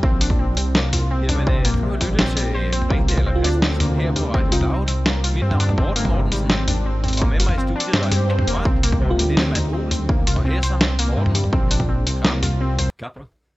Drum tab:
HH |----x-------x-------x-------x---|----x-------x-------x-------x---|----x-------x-------x-------x---|----x-------x-------x-------x---|
SD |----------------o---------------|----------------o---------------|----------------o---------------|----------------o---------------|
T2 |------o-------------o-------o---|------o-----------------------o-|------o-------------o-------o---|------o-------------------o---o-|
BD |o-----o-------------------------|o-----------o-------------------|o-----o-------------------------|o-------------------------------|

HH |----x-------x-------x-------xxxx|----x--------x----x-x-------x---|----x-------x-------x-------x---|----x-------x-------x-------x---|
SD |----------------o---------------|----------------o---------------|----------------o---------------|----------------o---------------|
T2 |------o-------------o-------o---|------o-------------o-----o---o-|------o-------------o-------o---|------o-------------------o---o-|
BD |o-----o-------------------------|o-------------------------------|o-----o-------------------------|o-------------------------------|

HH |----x-------x-------x-------x---|
SD |----------------o---------------|
T2 |------o-------------o-------o---|
BD |o-----o-------------------------|